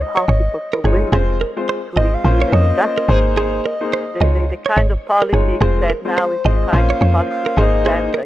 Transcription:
0.01 soft synth lead D#5
0.17 clean electric guitar C#5
0.28 log drum bass G#1, clean electric guitar C#5
0.73 clean electric guitar A#4
0.84 log drum bass G1, grand piano G#3 D#4 F4 C#5, clean electric guitar G#4
1.12 log drum bass F1, grand piano G#3 C4 F4 C5, clean electric guitar G#4
1.41 clean electric guitar A#4
1.56 grand piano G#3 C4 F4 C5
1.69 clean electric guitar C5
1.96 log drum bass G#1, grand piano G#3 C4 F4 C5, clean electric guitar D#5, soft synth lead D#5
2.14 soft synth lead F5
2.24 log drum bass A#1, grand piano A#3 C#4 F4 C5
2.42 clean electric guitar C#5
2.53 log drum bass F2, clean electric guitar C#5, soft synth lead D#5
2.98 clean electric guitar A#4
3.08 log drum bass G#1, grand piano A#3 D#4 G#4 C5, clean electric guitar G#4, soft synth lead C5
3.36 grand piano A#3 D#4 G#4 C5, clean electric guitar G#4, soft synth lead C5
3.66 clean electric guitar A#4, soft synth lead D#5
3.81 grand piano A#3 D#4 G#4 C5
3.93 clean electric guitar C5
4.20 log drum bass C#2, grand piano G#3 D#4 F4 C#5, clean electric guitar D#5
4.66 clean electric guitar C#5
4.77 log drum bass G#1, clean electric guitar C#5
5.22 clean electric guitar A#4
5.32 log drum bass G1, grand piano G#3 D#4 F4 C#5, clean electric guitar G#4
5.60 log drum bass F1, grand piano G#3 C4 F4 C5, clean electric guitar G#4
5.90 clean electric guitar A#4
6.05 grand piano G#3 C4 F4 C5
6.18 clean electric guitar C5, soft synth lead C5
6.45 log drum bass G#1, grand piano G#3 C4 F4 C5, clean electric guitar D#5, soft synth lead D#5
6.73 log drum bass A#1, grand piano A#3 C#4 F4 C5, soft synth lead F5
6.90 clean electric guitar C#5
7.01 log drum bass F2, clean electric guitar C#5
7.30 soft synth lead F5
7.46 clean electric guitar A#4
7.57 log drum bass G#1, grand piano A#3 D#4 G#4 C5, clean electric guitar G#4, soft synth lead D#5
7.85 grand piano A#3 D#4 G#4 C5, clean electric guitar G#4
8.14 clean electric guitar A#4

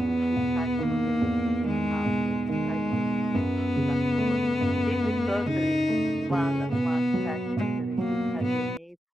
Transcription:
Already playing: upright piano E2, cello B3
0.36 upright piano B2
0.79 upright piano D#3, cello A#3
1.21 upright piano E2
1.63 upright piano D#3, cello G#3
2.06 upright piano B2
2.49 upright piano D#3, cello G#3
2.92 upright piano B2
3.34 upright piano F#2, cello B3
3.76 upright piano C#3
4.17 upright piano A3
4.61 upright piano F#2
5.03 upright piano A3
5.46 upright piano C#3, cello D#4
5.89 upright piano A3
6.30 upright piano C#3, cello C#4
6.72 upright piano B2, cello B3
7.14 upright piano F#3
7.57 upright piano B2, cello G#3
7.98 upright piano F#3, cello A#3
8.41 upright piano B2, cello B3

